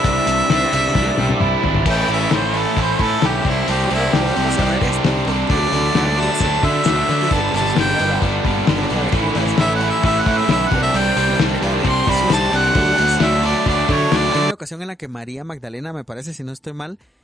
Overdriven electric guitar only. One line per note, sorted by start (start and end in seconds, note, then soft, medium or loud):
0.00 0.50 G3 soft
0.00 0.49 D4 medium
0.00 0.73 E4 medium
0.05 1.19 C3 medium
0.51 0.95 D4 medium
0.73 1.17 G3 medium
0.96 1.62 D4 medium
1.19 1.86 G3 medium
1.40 1.86 E4 medium
1.63 1.86 D4 medium
1.85 2.07 A2 medium
1.85 2.08 E3 medium
1.85 2.08 A3 medium
1.85 2.09 C#4 medium
1.85 2.10 E4 loud
2.09 2.30 A2 medium
2.09 2.30 E3 medium
2.09 2.31 A3 medium
2.09 2.31 C#4 medium
2.09 2.31 E4 medium
2.31 2.52 A2 medium
2.31 2.53 E3 medium
2.31 2.53 A3 medium
2.31 2.53 C#4 medium
2.31 2.54 E4 medium
2.54 2.76 A2 medium
2.54 2.76 E3 medium
2.54 2.77 A3 medium
2.54 2.77 C#4 medium
2.54 2.77 E4 medium
2.77 2.97 A2 medium
2.77 2.98 E3 medium
2.77 2.99 A3 medium
2.77 2.99 C#4 medium
2.77 2.99 E4 medium
2.98 3.20 A2 medium
2.98 3.21 E3 medium
2.98 3.22 A3 medium
2.98 3.22 C#4 medium
2.98 3.22 E4 medium
3.21 3.43 A2 loud
3.21 3.44 E3 medium
3.21 3.44 A3 medium
3.21 3.44 C#4 loud
3.21 3.45 E4 medium
3.44 3.66 C3 medium
3.44 3.66 G3 medium
3.44 3.67 C4 medium
3.44 3.68 D4 medium
3.67 3.89 C3 medium
3.67 3.90 G3 medium
3.67 3.90 C4 loud
3.67 3.91 D4 loud
3.90 4.11 C3 medium
3.90 4.12 G3 medium
3.90 4.12 C4 medium
3.90 4.14 D4 medium
4.12 4.34 C3 medium
4.12 4.34 G3 medium
4.12 4.35 C4 medium
4.12 4.36 D4 medium
4.35 4.56 C3 medium
4.35 4.57 G3 medium
4.35 4.57 C4 medium
4.35 4.58 D4 medium
4.57 4.79 C3 medium
4.57 4.80 G3 medium
4.57 4.80 C4 medium
4.57 4.82 D4 medium
4.81 5.03 C3 medium
4.81 5.03 G3 medium
4.81 5.04 C4 medium
4.81 5.05 D4 medium
5.04 5.27 C3 medium
5.04 5.27 G3 medium
5.04 5.27 C4 medium
5.04 5.29 D4 loud
5.28 5.49 C3 medium
5.28 5.49 G3 medium
5.28 5.49 C4 medium
5.28 5.51 D4 medium
5.50 5.72 D3 medium
5.50 5.72 F#3 loud
5.50 5.73 A3 loud
5.50 5.74 D4 loud
5.73 5.94 D3 medium
5.73 5.95 F#3 medium
5.73 5.95 A3 medium
5.73 5.97 D4 medium
5.95 6.16 D3 medium
5.95 6.16 F#3 medium
5.95 6.18 A3 medium
5.95 6.19 D4 medium
6.17 6.40 D3 medium
6.17 6.40 F#3 medium
6.17 6.41 A3 medium
6.17 6.41 D4 medium
6.41 6.61 D3 medium
6.41 6.62 F#3 medium
6.41 6.63 A3 medium
6.41 6.63 D4 medium
6.63 6.84 D3 medium
6.63 6.85 F#3 medium
6.63 6.86 A3 medium
6.63 6.86 D4 medium
6.86 7.08 D3 medium
6.86 7.08 F#3 medium
6.86 7.09 A3 loud
6.86 7.09 D4 loud
7.09 7.30 D3 medium
7.09 7.30 F#3 medium
7.09 7.31 A3 medium
7.09 7.31 D4 medium
7.30 7.53 G2 medium
7.30 7.54 D3 medium
7.30 7.54 G3 loud
7.30 7.55 B3 medium
7.30 7.55 D4 medium
7.54 7.75 G2 medium
7.54 7.75 D3 medium
7.54 7.76 G3 medium
7.54 7.76 B3 medium
7.54 7.77 D4 medium
7.76 7.97 G2 medium
7.76 7.98 D3 medium
7.76 7.99 G3 medium
7.76 7.99 B3 medium
7.76 7.99 D4 medium
7.99 8.20 G2 medium
7.99 8.20 D3 medium
7.99 8.22 G3 medium
7.99 8.22 B3 medium
7.99 8.22 D4 medium
8.21 8.43 G2 medium
8.21 8.44 D3 medium
8.21 8.45 G3 medium
8.21 8.45 B3 medium
8.21 8.45 D4 medium
8.44 8.66 G2 medium
8.44 8.67 D3 medium
8.44 8.67 G3 medium
8.44 8.68 B3 medium
8.44 8.68 D4 medium
8.67 8.90 G2 medium
8.67 8.90 D3 loud
8.67 8.91 G3 medium
8.67 8.91 B3 medium
8.67 8.92 D4 loud
8.91 9.12 G2 medium
8.91 9.12 D3 medium
8.91 9.13 G3 medium
8.91 9.13 B3 medium
8.91 9.13 D4 medium
9.13 9.35 A2 medium
9.13 9.36 E3 medium
9.13 9.36 A3 loud
9.13 9.36 C#4 medium
9.13 9.37 E4 medium
9.36 9.58 A2 medium
9.36 9.58 E3 medium
9.36 9.59 A3 medium
9.36 9.60 C#4 medium
9.36 9.60 E4 medium
9.59 9.79 A2 medium
9.59 9.80 E3 medium
9.59 9.81 A3 medium
9.59 9.81 C#4 medium
9.59 9.82 E4 medium
9.80 10.02 A2 medium
9.80 10.02 E3 medium
9.80 10.03 A3 medium
9.80 10.04 C#4 medium
9.80 10.04 E4 medium
10.04 10.24 A2 medium
10.04 10.24 E3 medium
10.04 10.25 A3 medium
10.04 10.26 C#4 medium
10.04 10.26 E4 medium
10.25 10.47 A2 medium
10.25 10.47 E3 medium
10.25 10.48 A3 medium
10.25 10.48 C#4 medium
10.25 10.49 E4 medium
10.48 10.70 A2 medium
10.48 10.70 E3 medium
10.48 10.70 A3 medium
10.48 10.71 C#4 medium
10.48 10.71 E4 loud
10.72 10.93 C3 medium
10.72 10.94 G3 medium
10.72 10.94 C4 medium
10.72 10.96 D4 loud
10.94 11.15 C3 medium
10.94 11.16 G3 loud
10.94 11.16 C4 loud
10.94 11.18 D4 loud
11.17 11.38 C3 medium
11.17 11.38 G3 medium
11.17 11.39 C4 medium
11.17 11.40 D4 medium
11.39 11.61 C3 medium
11.39 11.61 G3 medium
11.39 11.62 C4 medium
11.39 11.63 D4 loud
11.62 11.83 C3 medium
11.62 11.84 G3 medium
11.62 11.84 C4 medium
11.62 11.84 D4 medium
11.84 12.06 C3 medium
11.84 12.07 G3 medium
11.84 12.07 C4 medium
11.84 12.08 D4 medium
12.07 12.28 C3 medium
12.07 12.29 G3 medium
12.07 12.29 C4 medium
12.07 12.30 D4 medium
12.29 12.50 C3 loud
12.29 12.51 G3 medium
12.29 12.51 C4 loud
12.29 12.52 D4 loud
12.52 12.74 C3 medium
12.52 12.74 G3 medium
12.52 12.74 C4 medium
12.52 12.74 D4 medium
12.74 12.96 D3 medium
12.74 12.97 F#3 medium
12.74 12.97 A3 medium
12.74 12.98 D4 loud
12.97 13.18 D3 medium
12.97 13.19 F#3 medium
12.97 13.19 A3 medium
12.97 13.19 D4 medium
13.20 13.41 D3 medium
13.20 13.42 F#3 medium
13.20 13.42 A3 medium
13.20 13.43 D4 medium
13.43 13.65 D3 medium
13.43 13.65 F#3 medium
13.43 13.66 A3 medium
13.43 13.67 D4 loud
13.66 13.87 D3 medium
13.66 13.88 F#3 medium
13.66 13.88 A3 medium
13.66 13.88 D4 medium
13.88 14.10 D3 medium
13.88 14.10 F#3 medium
13.88 14.11 A3 medium
13.88 14.11 D4 medium
14.11 14.33 D3 loud
14.11 14.34 F#3 loud
14.11 14.35 A3 loud
14.11 14.35 D4 loud
14.34 14.52 D3 medium
14.34 14.52 F#3 medium
14.34 14.52 A3 medium
14.34 14.52 D4 medium